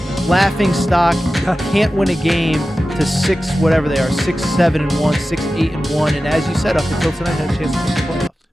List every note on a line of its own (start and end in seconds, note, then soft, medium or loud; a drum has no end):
0.00 1.57 C#4 medium
0.00 2.74 G#4 medium
0.00 1.57 C6 medium
0.07 0.14 C#3 medium
0.07 0.15 G#3 medium
0.07 0.15 A#3 medium
0.07 0.15 C4 medium
0.07 0.15 F4 loud
0.17 0.25 A#1 medium
0.17 muted clean electric guitar stroke soft
0.17 open hi-hat loud
0.30 0.37 A#1 medium
0.40 0.49 A#2 medium
0.40 0.52 C#3 medium
0.40 0.52 G#3 medium
0.40 0.52 A#3 medium
0.40 0.52 C4 medium
0.40 0.54 C#4 medium
0.40 0.53 F4 medium
0.40 0.54 G#4 medium
0.40 0.55 A#4 medium
0.40 kick loud
0.40 clap loud
0.54 0.63 C#3 medium
0.54 0.63 G#3 medium
0.54 0.63 A#3 medium
0.54 0.63 C4 medium
0.54 0.63 F4 medium
0.64 0.73 A#1 medium
0.64 0.79 C#3 medium
0.64 0.79 G#3 medium
0.64 0.80 A#3 medium
0.64 0.80 C4 medium
0.64 0.83 C#4 medium
0.64 0.80 F4 loud
0.64 0.83 G#4 medium
0.64 0.83 C5 medium
0.64 open hi-hat medium
0.78 0.84 A#1 medium
0.88 0.96 A#2 medium
0.88 kick loud
1.01 1.18 C#4 loud
1.01 1.19 G#4 loud
1.01 1.19 C5 loud
1.12 1.20 A#1 medium
1.12 open hi-hat loud
1.25 1.31 A#1 medium
1.35 1.43 A#2 medium
1.35 1.54 C#4 medium
1.35 1.54 G#4 medium
1.35 1.54 C5 medium
1.35 kick loud
1.35 clap loud
1.59 1.67 G#1 medium
1.59 1.68 D#3 medium
1.59 1.68 G#3 medium
1.59 1.68 A#3 medium
1.59 1.69 C#4 medium
1.59 1.69 F4 medium
1.59 1.98 F#4 medium
1.59 1.98 G#4 medium
1.59 1.99 C#5 loud
1.59 2.76 F#5 medium
1.59 2.76 C#6 medium
1.59 open hi-hat loud
1.72 1.79 G#1 medium
1.83 1.91 G#2 loud
1.83 kick loud
1.96 2.08 D#3 medium
1.96 2.08 G#3 medium
1.96 2.08 A#3 medium
1.96 2.08 C#4 medium
1.96 2.08 F#4 medium
2.06 2.14 G#1 medium
2.06 muted clean electric guitar stroke soft
2.06 open hi-hat loud
2.20 2.26 G#1 medium
2.30 2.38 G#2 medium
2.30 2.39 D#3 medium
2.30 2.39 G#3 medium
2.30 2.39 A#3 medium
2.30 2.40 C#4 medium
2.30 2.43 F#4 medium
2.30 2.40 F#4 medium
2.30 2.43 G#4 medium
2.30 2.44 C#5 loud
2.30 kick loud
2.30 clap loud
2.43 2.50 D#3 medium
2.43 2.50 G#3 medium
2.43 2.51 A#3 medium
2.43 2.51 C#4 medium
2.43 2.51 F#4 loud
2.53 2.62 G#1 medium
2.53 2.63 D#3 medium
2.53 2.63 G#3 medium
2.53 2.63 A#3 medium
2.53 2.63 C#4 medium
2.53 2.72 F#4 medium
2.53 2.63 F#4 medium
2.53 2.72 G#4 medium
2.53 2.72 C#5 medium
2.53 open hi-hat medium
2.67 2.73 G#1 medium
2.77 2.85 F#2 medium
2.77 3.71 F#3 medium
2.77 2.92 F#3 loud
2.77 2.92 G#3 medium
2.77 2.92 A#3 medium
2.77 2.92 C#4 medium
2.77 2.92 F4 loud
2.77 3.71 F5 medium
2.77 3.71 A#5 medium
2.77 kick loud
2.90 3.07 F4 loud
2.90 3.08 F#4 loud
2.90 3.08 A#4 loud
2.90 clap soft
3.01 3.09 F#1 medium
3.01 open hi-hat loud
3.14 3.21 F#1 medium
3.24 3.33 F#2 medium
3.24 3.43 F4 medium
3.24 3.43 F#4 medium
3.24 3.43 A#4 loud
3.24 kick loud
3.24 clap loud
3.48 3.56 F#1 medium
3.48 open hi-hat loud
3.61 3.68 F#1 medium
3.61 muted clean electric guitar stroke soft
3.71 3.80 A#2 loud
3.71 3.85 C#4 loud
3.71 5.35 C#4 medium
3.71 6.52 G#4 medium
3.71 3.85 G#4 loud
3.71 3.86 C5 loud
3.71 5.35 C6 loud
3.71 kick loud
3.85 3.92 C#3 medium
3.85 3.92 G#3 medium
3.85 3.92 A#3 medium
3.85 3.92 C4 medium
3.85 3.93 F4 loud
3.95 4.03 A#1 medium
3.95 muted clean electric guitar stroke soft
3.95 open hi-hat loud
4.09 4.15 A#1 loud
4.19 4.27 A#2 medium
4.19 4.30 C#3 medium
4.19 4.30 G#3 medium
4.19 4.30 A#3 medium
4.19 4.30 C4 medium
4.19 4.32 C#4 medium
4.19 4.31 F4 medium
4.19 4.32 G#4 medium
4.19 4.33 C5 loud
4.19 kick loud
4.19 clap loud
4.32 4.41 C#3 medium
4.32 4.41 G#3 medium
4.32 4.41 A#3 medium
4.32 4.41 C4 medium
4.32 4.41 F4 medium
4.42 4.51 A#1 medium
4.42 4.57 C#3 medium
4.42 4.57 G#3 medium
4.42 4.57 A#3 medium
4.42 4.57 C4 medium
4.42 4.61 C#4 medium
4.42 4.57 F4 loud
4.42 4.61 G#4 medium
4.42 4.61 C5 loud
4.42 open hi-hat medium
4.56 4.62 A#1 medium
4.66 4.74 A#2 medium
4.66 kick loud
4.79 4.96 C#4 loud
4.79 4.97 G#4 loud
4.79 4.97 C5 loud
4.90 4.98 A#1 medium
4.90 open hi-hat loud
5.03 5.10 A#1 medium
5.13 5.22 A#2 medium
5.13 5.32 C#4 medium
5.13 5.32 G#4 medium
5.13 5.32 C5 medium
5.13 kick loud
5.13 clap loud
5.37 5.45 G#1 medium
5.37 5.46 D#3 medium
5.37 5.46 G#3 medium
5.37 5.47 A#3 medium
5.37 5.47 C#4 medium
5.37 5.47 F4 medium
5.37 5.76 F#4 medium
5.37 5.76 G#4 medium
5.37 5.77 C#5 loud
5.37 6.54 F#5 medium
5.37 6.54 C#6 medium
5.37 open hi-hat loud
5.51 5.57 G#1 medium
5.61 5.69 G#2 medium
5.61 kick loud
5.74 5.86 D#3 medium
5.74 5.86 G#3 medium
5.74 5.86 A#3 medium
5.74 5.86 C#4 medium
5.74 5.86 F#4 loud
5.84 5.93 G#1 medium
5.84 muted clean electric guitar stroke soft
5.84 open hi-hat loud
5.98 6.04 G#1 medium
6.07 6.16 G#2 medium
6.07 6.17 D#3 medium
6.07 6.17 G#3 medium
6.07 6.17 A#3 medium
6.07 6.17 C#4 medium
6.07 6.21 F#4 medium
6.07 6.18 F#4 medium
6.07 6.21 G#4 medium
6.07 6.22 C#5 loud
6.07 kick loud
6.07 clap loud
6.21 6.28 D#3 medium
6.21 6.28 G#3 medium
6.21 6.29 A#3 medium
6.21 6.29 C#4 medium
6.21 6.29 F#4 loud
6.31 6.40 G#1 medium
6.31 6.41 D#3 medium
6.31 6.41 G#3 medium
6.31 6.41 A#3 medium
6.31 6.41 C#4 medium
6.31 6.50 F#4 medium
6.31 6.41 F#4 medium
6.31 6.50 G#4 medium
6.31 6.50 C#5 loud
6.31 open hi-hat medium
6.45 6.51 G#1 medium
6.55 6.80 F#2 medium
6.55 6.69 F#3 loud
6.55 7.49 F#3 medium
6.55 6.69 G#3 medium
6.55 6.70 A#3 medium
6.55 6.70 C#4 medium
6.55 6.70 F4 loud
6.55 7.49 F5 medium
6.55 7.49 A#5 medium
6.55 kick loud
6.68 6.85 F4 loud
6.68 6.85 F#4 loud
6.68 6.86 A#4 loud
6.68 clap soft
6.79 6.87 F#1 medium
6.79 open hi-hat loud
6.92 6.98 F#1 medium
6.92 6.99 F#3 medium
6.92 6.99 G#3 medium
6.92 6.99 A#3 medium
6.92 6.99 C#4 medium
6.92 6.99 F#4 medium
7.02 7.10 F#2 medium
7.02 7.21 F4 medium
7.02 7.21 F#4 medium
7.02 7.21 A#4 medium
7.02 7.24 A#5 medium
7.02 kick loud
7.02 clap loud
7.26 7.34 F#1 medium
7.26 7.35 F#3 medium
7.26 7.35 G#3 medium
7.26 7.35 A#3 medium
7.26 7.36 C#4 medium
7.26 7.36 F4 medium
7.26 7.48 F#5 medium
7.26 open hi-hat loud
7.39 7.46 F#1 medium
7.39 muted clean electric guitar stroke soft
7.49 7.58 A#2 loud
7.49 7.62 C#4 loud
7.49 8.27 C#4 medium
7.49 7.63 G#4 loud
7.49 8.27 C5 medium
7.49 7.63 C5 loud
7.49 8.27 G#5 loud
7.49 kick loud
7.49 tambourine medium
7.62 7.70 C#3 medium
7.62 7.70 G#3 medium
7.62 7.70 A#3 medium
7.62 7.70 C4 medium
7.62 7.70 F4 loud
7.62 tambourine soft
7.72 7.81 A#1 medium
7.72 7.84 F4 medium
7.72 muted clean electric guitar stroke soft
7.72 open hi-hat loud
7.87 7.93 A#1 medium
7.87 8.27 F4 loud
7.87 tambourine medium
7.96 8.05 A#2 medium
7.96 8.08 C#3 medium
7.96 8.08 G#3 medium
7.96 8.08 A#3 medium
7.96 8.08 C4 medium
7.96 8.10 C#4 medium
7.96 8.08 F4 medium
7.96 8.10 G#4 medium
7.96 8.11 C5 loud
7.96 kick loud
7.96 clap loud
7.96 tambourine medium
8.10 8.19 C#3 medium
8.10 8.19 G#3 medium
8.10 8.19 A#3 medium
8.10 8.19 C4 medium
8.10 8.19 F4 medium
8.10 tambourine soft
8.20 8.27 A#1 medium
8.20 8.27 C#3 loud
8.20 8.27 G#3 medium
8.20 8.27 A#3 medium
8.20 8.27 C4 medium
8.20 8.27 C#4 medium
8.20 8.27 F4 loud
8.20 8.27 G#4 medium
8.20 8.27 C5 loud
8.20 open hi-hat medium